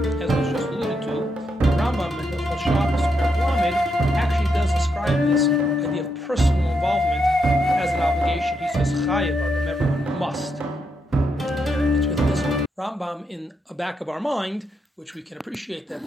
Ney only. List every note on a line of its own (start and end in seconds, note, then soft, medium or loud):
0.02 0.27 A4 medium
0.28 0.56 C5 medium
0.28 0.33 D5 medium
0.55 0.84 A#4 medium
0.82 1.34 A4 medium
1.62 5.05 F5 medium
5.04 5.19 C#5 medium
5.19 6.10 D5 medium
6.37 7.17 F5 loud
7.17 7.39 F#5 loud
7.39 7.63 F5 loud
7.63 7.84 F#5 loud
7.84 8.71 F5 loud
8.69 8.78 E5 medium
8.76 10.60 D5 medium
11.39 11.68 C5 medium
11.66 11.76 D5 medium
11.74 11.82 C5 medium
11.80 12.19 D5 medium
12.20 12.26 E5 medium
12.25 12.66 D5 medium